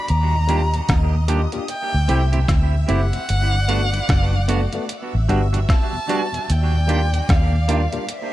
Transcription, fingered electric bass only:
0.10 D#2
0.89 D#2
1.94 D2
2.10 C2
2.49 D2
2.90 F#1
3.30 G1
4.10 F#1
5.15 A1
5.30 G1
6.50 D#2
7.30 D#2

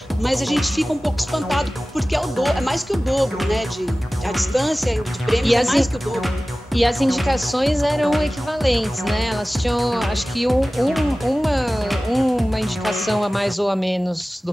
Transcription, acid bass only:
0.10 B2
0.24 B2
0.34 B2
0.47 F#3
0.71 B3
0.81 B2
1.05 B2
1.18 B2
1.28 B2
1.42 F#3
1.65 B3
1.76 B2
1.99 B2
2.13 B2
2.23 B2
2.36 F#3
2.60 B3
2.70 B2
2.94 B2
3.07 B2
3.17 B2
3.31 F#3
3.54 B3
3.64 B2
3.88 B2
4.02 B2
4.12 B2
4.25 F#3
4.49 B3
4.59 B2
4.83 B2
4.96 B2
5.06 B2
5.20 B2
5.43 B2
5.54 A2
5.67 F#3
5.77 B2
5.91 B2
6.01 B2
6.14 F#3
6.38 B3
6.48 B2
6.72 B2
6.85 B2
6.95 B2
7.09 F#3
7.32 B3
7.42 B2
7.66 B2
7.80 B2
7.90 B2
8.03 F#3
8.27 B3
8.37 B2
8.61 B2
8.74 B2
8.84 B2
8.98 F#3
9.21 B3
9.31 B2
9.55 B2
9.68 B2
9.79 B2
9.92 F#3
10.16 B3
10.26 B2
10.49 B2
10.63 B2
10.73 B2
10.87 F#3
11.10 B3
11.20 B2
11.44 B2
11.57 B2
11.68 B2
11.81 F#3
12.05 B3
12.15 B2
12.38 B2
12.52 B2
12.62 B2
12.75 F#3
12.99 B3
13.09 B2
13.33 B2
13.46 B2

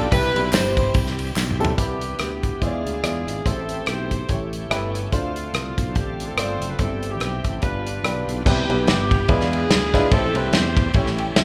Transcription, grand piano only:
0.12 C3 G3 C4 E4 B4
0.36 G3 C4 D4 B5
0.42 E4
1.60 G3 C4 E4 A4
1.77 C3 G3 B3 E4 B4
2.61 E3 G#3 E4 F4 C5
2.67 D5
3.03 G#3 E4 F4 D5
3.45 A2 A3 E4 G4 C5
4.29 A2 A3 E4 G4 C#5
4.70 A3 E4 G4 B4
5.12 D3 A3 D4 F4 C5
6.38 A3 D4 F4 D5
6.79 G2 G3 C4 E4 C5
7.62 G2 G3 D4 F4 B4
8.04 G3 D4 F4 B4
8.45 C3 G3 B3 C4 E4 B4
8.69 G3 B3 E4 B4
9.28 E3 G#3 D4 E4 F4 B4
9.93 G#3 D4 E4 F4 B4
10.12 A2 A3 C4 E4 G4 C5
10.35 A3 C4 E4 G4 C5
10.95 A2 A3 C#4 E4 G4 C#5
11.19 G5
11.36 E5

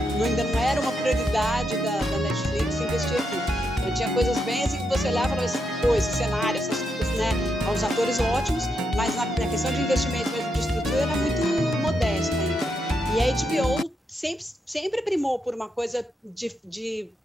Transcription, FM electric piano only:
Already playing: F3 C4 C#4 D#4 G#4
1.70 F3 G#3 C#4 D#4 G#4
2.58 F#3 G#3 C#4 D#4 F#4
4.06 F#3 G#3 C#4 D#4 F#4
4.94 F3 G#3 C4 D#4 G4
5.01 G#4
6.41 F3 G#3 C4 D#4 F4
7.30 F#3 A#3 C4 F4 G4
7.38 G#4
8.77 F3 F#3 A#3 C4 G#4
9.36 F#3 C#4 D#4 F4 A#4
10.84 G3 B3 D#4 F#4 A4
11.13 G3 B3 D#4 F#4 G4
11.21 A4
12.01 G3 D4 E4 F#4 G#4
12.09 A4
13.48 F#3 D4 E4 A4
13.55 G3

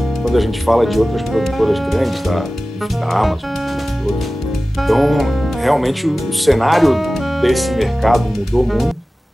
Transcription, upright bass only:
Already playing: C2
0.27 C#2
0.38 G#1
0.49 F#1
0.59 D#2
0.93 C2
1.25 C#2
1.46 muted upright bass stroke
1.58 D#2
1.92 F2
2.25 F#2
2.45 muted upright bass stroke
2.57 G#2
2.90 A#2
3.23 D#2
3.43 muted upright bass stroke
3.55 C#2
3.88 A#1
4.20 F#1
4.53 G#1
4.86 A#1
5.19 C2
5.52 C#2
5.84 G#2
6.18 F#2
6.51 G#2
6.83 F2
7.03 muted upright bass stroke
7.15 D#2
7.49 C#2
7.81 C2
8.13 A#1
8.25 G#1
8.36 F#1
8.46 G#1
8.80 C2

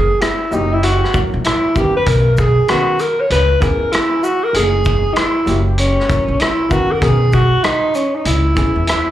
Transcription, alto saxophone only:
Already playing: G#4
0.21 E4
0.53 D#4
0.73 E4
0.84 F#4
1.46 E4
1.77 G4
1.97 B4
2.08 A#4
2.35 A#4
2.39 G#4
2.69 F#4
3.00 A#4
3.20 C#5
3.32 B4
3.61 A#4
3.93 E4
4.23 F#4
4.44 A#4
4.56 G#4
5.13 D#4 E4
5.79 C#4
6.41 E4
6.71 F#4
6.91 A#4
7.02 G#4
7.34 F#4
7.64 D#4
7.96 C#4
8.15 D#4
8.26 E4
8.89 E4

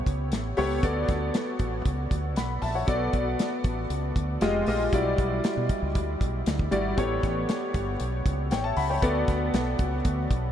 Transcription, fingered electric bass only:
0.06 C#2
0.32 A1
0.58 C#2
0.83 D2
1.09 D2
1.60 A1
1.86 C#2
2.11 D2
2.37 B1
2.62 A#1
2.88 B1
3.14 B1
3.64 A1
3.90 C#2
4.16 D2
4.41 F1
4.67 A#1
4.93 B1
5.18 B1
5.57 B2
5.82 C#2
5.95 D2
6.21 B1
6.47 D2
6.72 G#1
6.98 A1
7.23 A1
7.75 G1
8.00 B1
8.26 C#2
8.51 A1
8.77 C#2
9.03 D2
9.28 D2
9.54 B1
9.79 C#2
10.05 D2
10.30 B1

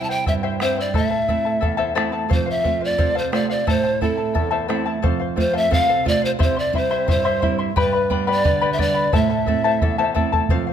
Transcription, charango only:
0.09 E4 C5 G5
0.26 E4 C5 E5 G5
0.43 E4 G4 C5 E5 G5
0.61 E4 G4 C5 E5 G5
0.77 E4 C5 G5
0.94 E4 A4 C5 E5 A5
1.10 E4 A4 A5
1.28 E4 A4 E5 A5
1.45 E4 A4 A5
1.61 E4 A4 E5 A5
1.77 E4 A4 C5 E5 A5
1.95 E4 A4 C5 E5 A5
2.12 E4 A4 A5
2.29 A4 C5 F5
2.46 C5 F5
2.63 A4 C5 F5
2.81 C5 F5
2.98 A4 C5 F5
3.15 A4 C5 F5
3.32 A4 C5 F5
3.49 C5 F5
3.67 E4 A4 C5 E5 A5
3.84 E4 A4 A5
4.01 E4 A4 E5 A5
4.17 E4 A4 A5
4.34 E4 A4 E5 A5
4.51 E4 A4 C5 E5 A5
4.68 E4 A4 C5 E5 A5
4.86 E4 A4 A5
5.02 A4 C5 F5
5.19 C5 F5
5.36 A4 C5 F5
5.53 A4 C5 F5
5.71 A4 C5 F5
5.89 A4 C5 F5
6.05 A4 C5 F5
6.22 C5 F5
6.39 E4 G4 C5 E5 C6
6.57 E4 E5 C6
6.74 E4 C5 E5 C6
6.91 E4 G4 C5 E5 C6
7.08 E4 C5 E5 C6
7.25 E4 G4 C5 E5 C6
7.41 E4 C5 E5 C6
7.59 E4 E5 C6
7.76 G4 B4 D5 G5 B5
7.93 B4 D5 B5
8.10 B4 D5 G5 B5
8.27 G4 B4 D5 G5 B5
8.44 B4 D5 G5 B5
8.61 G4 B4 D5 G5 B5
8.78 B4 D5 G5 B5
8.95 B4 D5 B5
9.12 E4 A4 C5 E5 A5
9.29 E4 A4 A5
9.46 E4 A4 E5 A5
9.64 E4 A4 C5 E5 A5
9.82 E4 A4 E5 A5
9.98 E4 A4 C5 E5 A5
10.15 E4 A4 E5 A5
10.32 E4 A4 A5
10.50 A4 C5 F5
10.67 C5 F5

